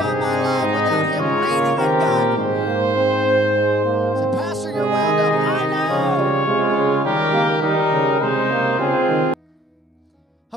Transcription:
X:1
M:4/4
L:1/8
Q:1/4=103
K:Ab
V:1 name="Trumpet"
A2 e2 d2 B2 | c6- c z | e4 d4 | B2 B2 c2 A2 |]
V:2 name="Trumpet"
E4 F2 G2 | c6- c z | A2 E2 F2 F2 | G2 E2 E2 F2 |]
V:3 name="Trombone" clef=bass
C3 G, A, B, C2 | A, B, C C A, B, C A, | A,3 E, F, G, A,2 | G, B, G,2 A, B, C2 |]
V:4 name="Bass trombone" clef=bass
C,2 A,, E, D, D, E, B,, | A,,6- A,, z | C, E, C, C, D,2 C, D, | E,2 E, D, C,2 D, E, |]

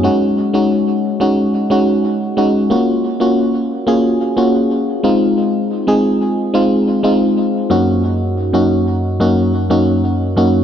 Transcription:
X:1
M:4/4
L:1/16
Q:1/4=90
K:Ebdor
V:1 name="FM electric piano"
[A,DEG]3 [A,DEG]3 z [A,DEG]3 [A,DEG]3 z [A,DEG]2 | [B,DFG]3 [B,DFG]3 z [B,DFA]3 [B,DFG]3 z [A,CEF]2- | [A,CEF]2 z [A,CEA]3 z [A,CEF]3 [A,CEF]3 z [G,,B,DEG]2- | [G,,B,DEG]2 z [G,,B,DEG]3 z [G,,B,DEG]3 [G,,B,DEG]3 z [G,,B,DEG]2 |]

